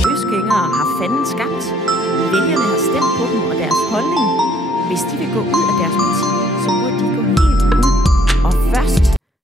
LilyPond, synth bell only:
\new Staff \with { instrumentName = "Synth bell" } { \time 4/4 \key f \major \tempo 4 = 131 e'''4 c'''8 d'''4. r4 | e'''4 f'''8 d'''4 c'''8 r4 | c'''4 a''8 bes''4. r4 | c'''4 d'''8 c'''4 bes''8 r4 |
e'''4 c'''8 d'''4. r4 | }